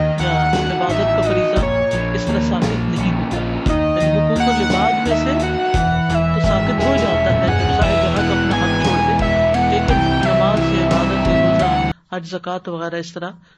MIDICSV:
0, 0, Header, 1, 5, 480
1, 0, Start_track
1, 0, Tempo, 692042
1, 1099, Time_signature, 6, 3, 24, 8
1, 8266, End_track
2, 0, Start_track
2, 0, Title_t, "Analog synth lead"
2, 0, Program_c, 0, 81
2, 0, Note_on_c, 0, 75, 108
2, 102, Note_off_c, 0, 75, 0
2, 137, Note_on_c, 0, 78, 116
2, 590, Note_off_c, 0, 78, 0
2, 629, Note_on_c, 0, 76, 99
2, 876, Note_on_c, 0, 75, 97
2, 886, Note_off_c, 0, 76, 0
2, 1108, Note_off_c, 0, 75, 0
2, 1128, Note_on_c, 0, 73, 94
2, 1808, Note_off_c, 0, 73, 0
2, 2563, Note_on_c, 0, 75, 105
2, 3006, Note_off_c, 0, 75, 0
2, 3052, Note_on_c, 0, 78, 117
2, 3491, Note_off_c, 0, 78, 0
2, 3543, Note_on_c, 0, 76, 94
2, 3748, Note_off_c, 0, 76, 0
2, 3770, Note_on_c, 0, 78, 112
2, 4262, Note_on_c, 0, 76, 97
2, 4272, Note_off_c, 0, 78, 0
2, 4481, Note_off_c, 0, 76, 0
2, 4486, Note_on_c, 0, 76, 98
2, 4699, Note_off_c, 0, 76, 0
2, 4718, Note_on_c, 0, 76, 98
2, 5164, Note_off_c, 0, 76, 0
2, 5191, Note_on_c, 0, 78, 102
2, 5411, Note_off_c, 0, 78, 0
2, 5426, Note_on_c, 0, 76, 118
2, 5649, Note_off_c, 0, 76, 0
2, 5677, Note_on_c, 0, 78, 102
2, 5894, Note_off_c, 0, 78, 0
2, 5914, Note_on_c, 0, 80, 127
2, 6361, Note_off_c, 0, 80, 0
2, 6395, Note_on_c, 0, 76, 101
2, 6618, Note_on_c, 0, 78, 104
2, 6628, Note_off_c, 0, 76, 0
2, 6860, Note_off_c, 0, 78, 0
2, 6868, Note_on_c, 0, 79, 122
2, 7110, Note_on_c, 0, 76, 103
2, 7120, Note_off_c, 0, 79, 0
2, 7345, Note_off_c, 0, 76, 0
2, 7359, Note_on_c, 0, 76, 102
2, 7573, Note_off_c, 0, 76, 0
2, 7601, Note_on_c, 0, 76, 104
2, 8059, Note_on_c, 0, 78, 107
2, 8069, Note_off_c, 0, 76, 0
2, 8266, Note_off_c, 0, 78, 0
2, 8266, End_track
3, 0, Start_track
3, 0, Title_t, "Overdriven electric guitar"
3, 0, Program_c, 1, 29
3, 0, Note_on_c, 1, 51, 65
3, 133, Note_on_c, 1, 58, 64
3, 370, Note_on_c, 1, 66, 69
3, 615, Note_on_c, 1, 63, 66
3, 850, Note_off_c, 1, 66, 0
3, 858, Note_on_c, 1, 66, 75
3, 1098, Note_off_c, 1, 63, 0
3, 1099, Note_off_c, 1, 51, 0
3, 1099, Note_off_c, 1, 66, 0
3, 1101, Note_on_c, 1, 46, 73
3, 1346, Note_on_c, 1, 53, 69
3, 1582, Note_off_c, 1, 58, 0
3, 1585, Note_on_c, 1, 58, 69
3, 1829, Note_on_c, 1, 65, 74
3, 2071, Note_on_c, 1, 61, 59
3, 2301, Note_off_c, 1, 65, 0
3, 2303, Note_off_c, 1, 46, 0
3, 2310, Note_on_c, 1, 65, 79
3, 2545, Note_off_c, 1, 58, 0
3, 2546, Note_off_c, 1, 53, 0
3, 2547, Note_off_c, 1, 65, 0
3, 2548, Note_off_c, 1, 61, 0
3, 2556, Note_on_c, 1, 51, 76
3, 2780, Note_off_c, 1, 51, 0
3, 2789, Note_on_c, 1, 51, 72
3, 3031, Note_on_c, 1, 58, 67
3, 3275, Note_on_c, 1, 66, 77
3, 3516, Note_on_c, 1, 63, 62
3, 3748, Note_off_c, 1, 66, 0
3, 3756, Note_on_c, 1, 66, 78
3, 3988, Note_off_c, 1, 51, 0
3, 3989, Note_off_c, 1, 58, 0
3, 3990, Note_on_c, 1, 52, 73
3, 3991, Note_off_c, 1, 63, 0
3, 3991, Note_off_c, 1, 66, 0
3, 4226, Note_off_c, 1, 52, 0
3, 4235, Note_on_c, 1, 52, 71
3, 4469, Note_on_c, 1, 56, 64
3, 4703, Note_on_c, 1, 68, 75
3, 4945, Note_on_c, 1, 61, 65
3, 5178, Note_off_c, 1, 68, 0
3, 5187, Note_on_c, 1, 68, 86
3, 5408, Note_off_c, 1, 52, 0
3, 5414, Note_off_c, 1, 56, 0
3, 5416, Note_on_c, 1, 52, 97
3, 5420, Note_off_c, 1, 61, 0
3, 5422, Note_on_c, 1, 59, 103
3, 5423, Note_on_c, 1, 56, 88
3, 5425, Note_off_c, 1, 68, 0
3, 5428, Note_on_c, 1, 64, 98
3, 5660, Note_off_c, 1, 56, 0
3, 5666, Note_off_c, 1, 52, 0
3, 5666, Note_off_c, 1, 59, 0
3, 5669, Note_on_c, 1, 52, 88
3, 5669, Note_on_c, 1, 56, 96
3, 5669, Note_on_c, 1, 59, 89
3, 5671, Note_off_c, 1, 64, 0
3, 5674, Note_on_c, 1, 64, 100
3, 5895, Note_off_c, 1, 56, 0
3, 5899, Note_off_c, 1, 52, 0
3, 5902, Note_on_c, 1, 52, 91
3, 5904, Note_off_c, 1, 59, 0
3, 5904, Note_on_c, 1, 56, 86
3, 5906, Note_off_c, 1, 64, 0
3, 5907, Note_on_c, 1, 59, 90
3, 5909, Note_on_c, 1, 64, 90
3, 6133, Note_off_c, 1, 56, 0
3, 6136, Note_off_c, 1, 52, 0
3, 6138, Note_off_c, 1, 59, 0
3, 6139, Note_on_c, 1, 52, 86
3, 6141, Note_off_c, 1, 64, 0
3, 6141, Note_on_c, 1, 56, 83
3, 6141, Note_on_c, 1, 59, 85
3, 6144, Note_on_c, 1, 64, 82
3, 6370, Note_off_c, 1, 56, 0
3, 6374, Note_off_c, 1, 52, 0
3, 6377, Note_on_c, 1, 52, 81
3, 6379, Note_off_c, 1, 59, 0
3, 6379, Note_on_c, 1, 56, 86
3, 6382, Note_off_c, 1, 64, 0
3, 6382, Note_on_c, 1, 59, 85
3, 6385, Note_on_c, 1, 64, 100
3, 6608, Note_off_c, 1, 56, 0
3, 6613, Note_off_c, 1, 52, 0
3, 6615, Note_off_c, 1, 59, 0
3, 6616, Note_on_c, 1, 52, 88
3, 6617, Note_on_c, 1, 56, 94
3, 6618, Note_on_c, 1, 59, 100
3, 6621, Note_off_c, 1, 64, 0
3, 6624, Note_on_c, 1, 64, 98
3, 6845, Note_off_c, 1, 56, 0
3, 6848, Note_on_c, 1, 48, 102
3, 6849, Note_off_c, 1, 52, 0
3, 6852, Note_on_c, 1, 52, 107
3, 6855, Note_off_c, 1, 59, 0
3, 6858, Note_on_c, 1, 55, 99
3, 6858, Note_on_c, 1, 60, 105
3, 6859, Note_off_c, 1, 64, 0
3, 6862, Note_on_c, 1, 64, 103
3, 7072, Note_off_c, 1, 48, 0
3, 7078, Note_off_c, 1, 55, 0
3, 7080, Note_on_c, 1, 48, 80
3, 7081, Note_off_c, 1, 60, 0
3, 7083, Note_off_c, 1, 52, 0
3, 7086, Note_off_c, 1, 64, 0
3, 7086, Note_on_c, 1, 52, 94
3, 7086, Note_on_c, 1, 55, 102
3, 7089, Note_on_c, 1, 60, 93
3, 7089, Note_on_c, 1, 64, 92
3, 7308, Note_off_c, 1, 48, 0
3, 7316, Note_off_c, 1, 52, 0
3, 7316, Note_off_c, 1, 55, 0
3, 7316, Note_on_c, 1, 48, 79
3, 7317, Note_off_c, 1, 60, 0
3, 7318, Note_on_c, 1, 52, 82
3, 7324, Note_on_c, 1, 55, 83
3, 7326, Note_off_c, 1, 64, 0
3, 7326, Note_on_c, 1, 60, 84
3, 7329, Note_on_c, 1, 64, 92
3, 7553, Note_off_c, 1, 48, 0
3, 7558, Note_off_c, 1, 52, 0
3, 7558, Note_off_c, 1, 60, 0
3, 7559, Note_off_c, 1, 55, 0
3, 7561, Note_on_c, 1, 48, 76
3, 7561, Note_on_c, 1, 52, 84
3, 7566, Note_on_c, 1, 60, 82
3, 7567, Note_off_c, 1, 64, 0
3, 7567, Note_on_c, 1, 55, 94
3, 7570, Note_on_c, 1, 64, 96
3, 7792, Note_off_c, 1, 48, 0
3, 7800, Note_on_c, 1, 48, 81
3, 7801, Note_off_c, 1, 55, 0
3, 7802, Note_off_c, 1, 60, 0
3, 7803, Note_off_c, 1, 52, 0
3, 7806, Note_on_c, 1, 52, 90
3, 7808, Note_off_c, 1, 64, 0
3, 7810, Note_on_c, 1, 55, 84
3, 7811, Note_on_c, 1, 60, 86
3, 7811, Note_on_c, 1, 64, 91
3, 8032, Note_off_c, 1, 48, 0
3, 8040, Note_off_c, 1, 55, 0
3, 8040, Note_off_c, 1, 60, 0
3, 8040, Note_on_c, 1, 48, 88
3, 8041, Note_off_c, 1, 52, 0
3, 8043, Note_on_c, 1, 52, 98
3, 8049, Note_off_c, 1, 64, 0
3, 8049, Note_on_c, 1, 55, 106
3, 8049, Note_on_c, 1, 60, 95
3, 8052, Note_on_c, 1, 64, 96
3, 8266, Note_off_c, 1, 48, 0
3, 8266, Note_off_c, 1, 52, 0
3, 8266, Note_off_c, 1, 55, 0
3, 8266, Note_off_c, 1, 60, 0
3, 8266, Note_off_c, 1, 64, 0
3, 8266, End_track
4, 0, Start_track
4, 0, Title_t, "Picked electric bass"
4, 0, Program_c, 2, 34
4, 135, Note_on_c, 2, 39, 86
4, 476, Note_off_c, 2, 39, 0
4, 616, Note_on_c, 2, 33, 81
4, 957, Note_off_c, 2, 33, 0
4, 1085, Note_on_c, 2, 34, 89
4, 1260, Note_off_c, 2, 34, 0
4, 1338, Note_on_c, 2, 34, 81
4, 1509, Note_off_c, 2, 34, 0
4, 1576, Note_on_c, 2, 39, 82
4, 1748, Note_off_c, 2, 39, 0
4, 1817, Note_on_c, 2, 34, 87
4, 1989, Note_off_c, 2, 34, 0
4, 2063, Note_on_c, 2, 34, 85
4, 2232, Note_off_c, 2, 34, 0
4, 2300, Note_on_c, 2, 34, 94
4, 2471, Note_off_c, 2, 34, 0
4, 2539, Note_on_c, 2, 39, 93
4, 2710, Note_off_c, 2, 39, 0
4, 2784, Note_on_c, 2, 39, 82
4, 2953, Note_off_c, 2, 39, 0
4, 3023, Note_on_c, 2, 39, 94
4, 3363, Note_off_c, 2, 39, 0
4, 3507, Note_on_c, 2, 39, 89
4, 3846, Note_off_c, 2, 39, 0
4, 3981, Note_on_c, 2, 28, 95
4, 4152, Note_off_c, 2, 28, 0
4, 4222, Note_on_c, 2, 28, 84
4, 4393, Note_off_c, 2, 28, 0
4, 4464, Note_on_c, 2, 32, 93
4, 4634, Note_off_c, 2, 32, 0
4, 4701, Note_on_c, 2, 28, 99
4, 4872, Note_off_c, 2, 28, 0
4, 4941, Note_on_c, 2, 28, 87
4, 5112, Note_off_c, 2, 28, 0
4, 5180, Note_on_c, 2, 28, 90
4, 5352, Note_off_c, 2, 28, 0
4, 5421, Note_on_c, 2, 28, 89
4, 5642, Note_off_c, 2, 28, 0
4, 5656, Note_on_c, 2, 28, 82
4, 5879, Note_off_c, 2, 28, 0
4, 5892, Note_on_c, 2, 32, 89
4, 6117, Note_off_c, 2, 32, 0
4, 6130, Note_on_c, 2, 28, 92
4, 6356, Note_off_c, 2, 28, 0
4, 6378, Note_on_c, 2, 28, 87
4, 6832, Note_off_c, 2, 28, 0
4, 6854, Note_on_c, 2, 36, 95
4, 7077, Note_off_c, 2, 36, 0
4, 7091, Note_on_c, 2, 36, 88
4, 7315, Note_off_c, 2, 36, 0
4, 7334, Note_on_c, 2, 36, 91
4, 7556, Note_off_c, 2, 36, 0
4, 7575, Note_on_c, 2, 36, 96
4, 7796, Note_off_c, 2, 36, 0
4, 7806, Note_on_c, 2, 33, 83
4, 8031, Note_off_c, 2, 33, 0
4, 8051, Note_on_c, 2, 38, 90
4, 8266, Note_off_c, 2, 38, 0
4, 8266, End_track
5, 0, Start_track
5, 0, Title_t, "Drums"
5, 124, Note_on_c, 9, 42, 67
5, 194, Note_off_c, 9, 42, 0
5, 366, Note_on_c, 9, 42, 85
5, 368, Note_on_c, 9, 38, 102
5, 435, Note_off_c, 9, 42, 0
5, 438, Note_off_c, 9, 38, 0
5, 619, Note_on_c, 9, 42, 63
5, 688, Note_off_c, 9, 42, 0
5, 849, Note_on_c, 9, 42, 63
5, 918, Note_off_c, 9, 42, 0
5, 1082, Note_on_c, 9, 42, 87
5, 1089, Note_on_c, 9, 36, 110
5, 1151, Note_off_c, 9, 42, 0
5, 1158, Note_off_c, 9, 36, 0
5, 1324, Note_on_c, 9, 42, 64
5, 1394, Note_off_c, 9, 42, 0
5, 1571, Note_on_c, 9, 42, 59
5, 1640, Note_off_c, 9, 42, 0
5, 1814, Note_on_c, 9, 42, 79
5, 1816, Note_on_c, 9, 38, 107
5, 1884, Note_off_c, 9, 42, 0
5, 1886, Note_off_c, 9, 38, 0
5, 2054, Note_on_c, 9, 42, 62
5, 2124, Note_off_c, 9, 42, 0
5, 2296, Note_on_c, 9, 42, 66
5, 2365, Note_off_c, 9, 42, 0
5, 2539, Note_on_c, 9, 36, 102
5, 2541, Note_on_c, 9, 42, 87
5, 2608, Note_off_c, 9, 36, 0
5, 2611, Note_off_c, 9, 42, 0
5, 2775, Note_on_c, 9, 42, 69
5, 2844, Note_off_c, 9, 42, 0
5, 3021, Note_on_c, 9, 42, 67
5, 3090, Note_off_c, 9, 42, 0
5, 3258, Note_on_c, 9, 42, 91
5, 3260, Note_on_c, 9, 38, 108
5, 3327, Note_off_c, 9, 42, 0
5, 3329, Note_off_c, 9, 38, 0
5, 3505, Note_on_c, 9, 42, 68
5, 3574, Note_off_c, 9, 42, 0
5, 3742, Note_on_c, 9, 42, 68
5, 3811, Note_off_c, 9, 42, 0
5, 3980, Note_on_c, 9, 42, 101
5, 3981, Note_on_c, 9, 36, 106
5, 4049, Note_off_c, 9, 42, 0
5, 4051, Note_off_c, 9, 36, 0
5, 4228, Note_on_c, 9, 42, 71
5, 4297, Note_off_c, 9, 42, 0
5, 4465, Note_on_c, 9, 36, 78
5, 4467, Note_on_c, 9, 42, 74
5, 4534, Note_off_c, 9, 36, 0
5, 4536, Note_off_c, 9, 42, 0
5, 4712, Note_on_c, 9, 38, 61
5, 4781, Note_off_c, 9, 38, 0
5, 4831, Note_on_c, 9, 38, 58
5, 4900, Note_off_c, 9, 38, 0
5, 5063, Note_on_c, 9, 47, 76
5, 5132, Note_off_c, 9, 47, 0
5, 5184, Note_on_c, 9, 45, 96
5, 5253, Note_off_c, 9, 45, 0
5, 5302, Note_on_c, 9, 43, 80
5, 5372, Note_off_c, 9, 43, 0
5, 5422, Note_on_c, 9, 36, 108
5, 5423, Note_on_c, 9, 49, 119
5, 5491, Note_off_c, 9, 36, 0
5, 5492, Note_off_c, 9, 49, 0
5, 5662, Note_on_c, 9, 51, 75
5, 5731, Note_off_c, 9, 51, 0
5, 5904, Note_on_c, 9, 51, 73
5, 5973, Note_off_c, 9, 51, 0
5, 6135, Note_on_c, 9, 51, 99
5, 6137, Note_on_c, 9, 38, 111
5, 6204, Note_off_c, 9, 51, 0
5, 6206, Note_off_c, 9, 38, 0
5, 6374, Note_on_c, 9, 51, 67
5, 6376, Note_on_c, 9, 36, 80
5, 6443, Note_off_c, 9, 51, 0
5, 6446, Note_off_c, 9, 36, 0
5, 6617, Note_on_c, 9, 51, 75
5, 6686, Note_off_c, 9, 51, 0
5, 6854, Note_on_c, 9, 51, 101
5, 6856, Note_on_c, 9, 36, 110
5, 6924, Note_off_c, 9, 51, 0
5, 6926, Note_off_c, 9, 36, 0
5, 7094, Note_on_c, 9, 51, 76
5, 7164, Note_off_c, 9, 51, 0
5, 7330, Note_on_c, 9, 51, 80
5, 7399, Note_off_c, 9, 51, 0
5, 7565, Note_on_c, 9, 51, 100
5, 7567, Note_on_c, 9, 38, 117
5, 7634, Note_off_c, 9, 51, 0
5, 7636, Note_off_c, 9, 38, 0
5, 7801, Note_on_c, 9, 51, 74
5, 7805, Note_on_c, 9, 36, 75
5, 7870, Note_off_c, 9, 51, 0
5, 7874, Note_off_c, 9, 36, 0
5, 8040, Note_on_c, 9, 51, 77
5, 8109, Note_off_c, 9, 51, 0
5, 8266, End_track
0, 0, End_of_file